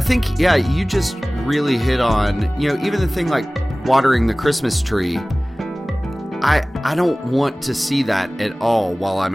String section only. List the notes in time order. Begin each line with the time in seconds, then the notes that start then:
0.06 E3 F#3 A#3 F#5
2.39 D4
4.72 A3 B3 G4
7.05 D3 E3 B3 D4 A4